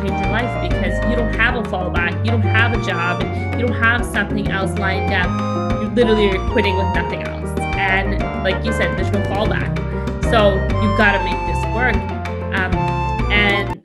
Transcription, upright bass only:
Already playing: D#2
0.24 A#1
0.70 G#1
1.49 D#2
1.96 G2
2.73 A#2
3.20 F#2
3.98 C#2
4.45 F2
5.23 G#2
5.70 A#1
6.47 F2
6.95 D#2
7.73 A#1
8.19 D2
8.98 G1
9.44 C2
10.22 C2
10.69 G1
11.47 C2
11.93 F2
12.72 C2
13.19 A#1

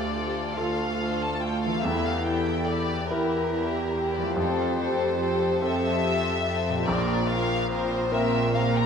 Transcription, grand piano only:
Already playing: D2
0.57 F4 A4
1.84 E2
3.11 E4 A#4
4.36 F2
5.62 C4 A4
6.88 A#1
8.12 C4 A#4

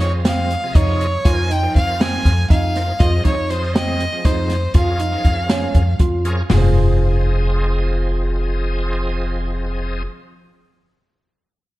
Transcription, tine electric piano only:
0.25 C4
0.75 D#4
1.25 F4
1.50 D#4
2.00 C4
2.50 D#4
3.00 F4
3.25 D#4
3.75 C4
4.25 D#4
4.75 F4
5.00 D#4
5.50 C#4
6.00 F4
6.50 F4 G#4
6.58 C5 F5

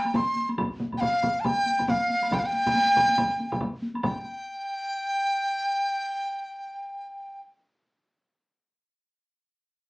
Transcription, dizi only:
Already playing: G5
0.16 C6
0.98 F5 G5
1.40 A5
1.45 G5
1.90 F5
2.34 G5
2.39 F5
2.46 G5
4.03 G5

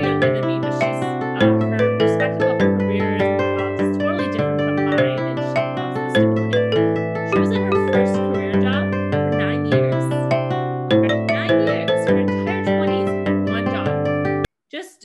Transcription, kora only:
Already playing: G2 D3 C4 C5 D5
0.03 G4
0.22 C3
0.43 E4
0.63 D4
0.82 C4
1.02 F#4
1.21 A4
1.41 A2
1.61 E5
1.79 D5
2.00 E3
2.40 A4
2.60 G2
2.80 B4
3.00 A4
3.20 G3
3.39 C5
3.58 E5
3.79 G2
4.00 D5
4.19 C5
4.39 D3
4.59 D5
4.77 G4
4.98 C3
5.17 E4
5.37 D4
5.57 C4
5.77 F#4
5.95 A4
6.16 A2
6.36 E5
6.56 D5
6.76 E3
6.96 E5
7.15 A4
7.36 G2
7.55 B4
7.75 A4
7.95 G3
8.14 C4
8.34 E5
8.53 G2
8.73 D5
8.92 C5
9.12 D3
9.32 D5
9.72 C3
9.92 E4
10.11 D4
10.31 C4
10.50 F#4
10.91 A2
11.10 E5
11.30 D5
11.49 E3
11.69 E5
11.88 A4
12.08 G2
12.28 B4
12.47 A4
12.67 G3
12.87 C4
13.07 E5
13.26 G2
13.47 D5
13.66 C4
13.86 D3
14.05 D5
14.25 G4

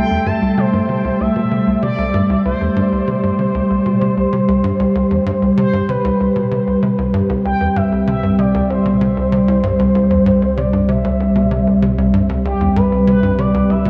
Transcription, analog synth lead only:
Already playing: G5
0.26 A5
0.58 C5
1.20 E5
1.83 D5
2.45 C5
5.58 C5
5.89 B4
7.45 G5
7.76 E5
8.07 E5
8.39 D5
8.70 C5
10.58 D5
10.89 E5
12.45 G4
12.76 B4
13.08 B4
13.39 D5
13.70 E5

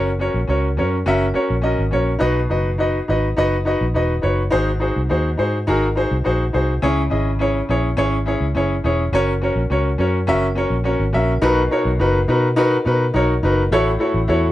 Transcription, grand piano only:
0.19 C#4 F#4 A#4 C#5
0.47 C#4 F#4 A#4 C#5
0.77 C#4 F#4 A#4 C#5
1.06 C#4 F#4 A#4 E5
1.34 C#4 F#4 A#4 C#5
1.62 C#4 F#4 A#4 D#5
1.91 C#4 F#4 A#4 C#5
2.19 B2 D#4 F#4 B4 D#5
2.49 D#4 F#4 B4 D#5
2.78 D#4 F#4 B4 D#5
3.08 D#4 F#4 B4 D#5
3.37 D#4 F#4 B4 D#5
3.65 D#4 F#4 B4 D#5
3.94 D#4 F#4 B4 D#5
4.22 D#4 F#4 B4 C#5
4.50 G#2 D#4 F#4 G#4 C5
4.79 D#4 F#4 G#4 C5
5.09 D#4 F#4 G#4 C5
5.37 D#4 F#4 G#4 C5
5.67 D#4 F#4 G#4 A#4
5.95 D#4 F#4 G#4 C5
6.24 D#4 F#4 G#4 C5
6.53 D#4 F#4 G#4 C5
6.82 C#3 C#4 E4 G#4 C#5
7.10 C#4 E4 G#4 D#5
7.39 C#4 E4 G#4 C#5
7.69 C#4 E4 G#4 C#5
7.97 C#4 E4 G#4 C#5
8.26 C#4 E4 G#4 C#5
8.55 C#4 E4 G#4 C#5
8.84 C#4 E4 G#4 C#5
9.13 C#4 F#4 A#4 C#5
9.41 C#4 F#4 A#4 C#5
9.70 C#4 F#4 A#4 C#5
9.98 C#4 F#4 A#4 C#5
10.27 C#4 F#4 A#4 E5
10.55 C#4 F#4 A#4 C#5
10.84 C#4 F#4 A#4 C#5
11.13 C#4 F#4 A#4 E5
11.42 B2 D#4 F#4 A#4 B4
11.71 D#4 F#4 A#4 C#5
11.99 D#4 F#4 A#4 B4
12.28 D#4 F#4 A#4 B4
12.56 D#4 F#4 A#4 B4
12.85 D#4 F#4 A#4 B4
13.14 D#4 F#4 A#4 C#5
13.43 D#4 F#4 A#4 B4
13.72 A2 E4 F#4 A4 C#5
13.99 E4 F#4 A4 C#5
14.28 E4 F#4 A4 C#5

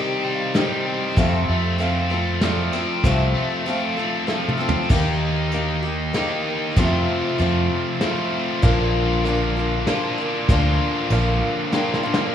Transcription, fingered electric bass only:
1.17 F2
1.48 F2
3.04 C2
4.90 D#2
6.77 F2
7.39 F2
8.63 A#1
10.49 D2
11.10 A#1

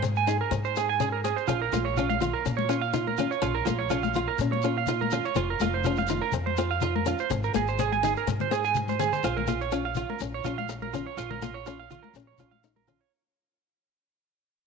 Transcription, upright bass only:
Already playing: G#2
0.51 G#2
1.48 A#1
1.72 A#1
2.46 A#2
3.42 A#1
3.66 A#1
4.39 A#2
5.36 F1
5.60 F1
6.33 F2
7.30 G#1
7.55 G#1
8.27 G#2
9.23 A#1
10.20 A#1
10.45 A#1
11.17 A#1
12.14 A#1
12.40 A#1

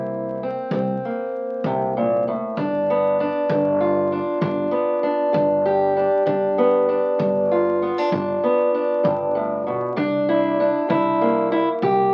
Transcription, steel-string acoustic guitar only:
Already playing: E3 A#3 C4 E4
0.43 C4
0.73 C3 C4
1.05 A#3
1.66 C3
1.97 A#2
2.28 A2
2.57 G2 D4
2.90 B3
3.20 D4
3.51 D3
3.80 F4
4.12 D4
4.41 G2 D4
4.71 B3
5.03 D4
5.33 D3
5.66 G4
5.97 D4
6.26 G2 D4
6.58 B3
6.89 D4
7.19 D3
7.51 F4
7.82 B3
7.98 D4
8.12 G2 D4
8.44 B3
8.74 D4
9.03 G2
9.35 A2
9.67 B2
9.96 C3 D4
10.29 E4
10.60 D4
10.89 E3 E4
11.21 A#3
11.52 E4
11.82 C3 G4

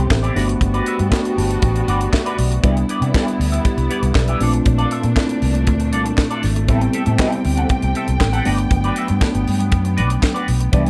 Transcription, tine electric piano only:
Already playing: B3 C4 E4 G4 A4 C5
0.10 C5 E5
0.35 A3 B3 D4 F#4
1.10 A3 B3 D4 F#4
1.37 A5
1.63 G5
1.89 F#5
2.13 E5
2.38 D5
2.63 G3 B3 D4 E4
3.14 G3 B3 D4 E4
3.64 E4 G4
3.90 G4 B4
4.16 B4 D5
4.40 A3 C4 D4 F4
5.17 A3 C4 D4 E4
6.69 G3 B3 C4 E4
7.19 G3 B3 C4 E4
8.45 F#3 A3 B3 D4
9.20 F#3 A3 B3 D4
10.72 E3 G3 B3 D4

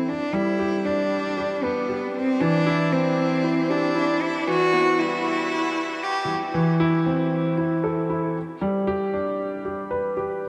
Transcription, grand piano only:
Already playing: A4
0.33 G3
0.59 G4
0.85 D4
1.37 G4
1.63 B4
1.89 G4
2.40 E3
2.66 E4
2.92 C4
3.44 E4
3.69 G4
3.95 E4
4.47 E3
4.73 B3
4.99 G3
6.54 E3
6.80 E4
7.06 C4
7.58 E4
7.84 A4
8.10 E4
8.61 G3
8.87 G4
9.14 D4
9.65 G4
9.91 B4
10.17 G4

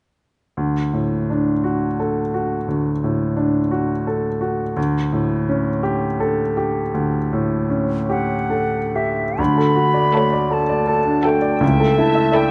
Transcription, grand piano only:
0.57 D2
0.93 A2
1.30 D4
1.64 F#4
2.00 A4
2.34 F#4
2.68 D2
3.04 A2
3.37 D4
3.71 F#4
4.07 A4
4.41 F#4
4.76 D2
5.13 A2
5.49 C#4
5.83 G4
6.20 A4
6.57 G4
6.94 D2
7.33 A2
7.70 C#4
8.10 G4
8.50 A4
8.95 G4
9.38 D2
9.58 A4
9.75 F#4
9.94 D5
10.15 C#5
10.33 D5
10.51 A4
10.69 D5
10.87 A4
11.05 D4
11.24 A4
11.42 D5
11.60 C#2
11.80 A4
11.98 E4
12.15 E5
12.32 D5

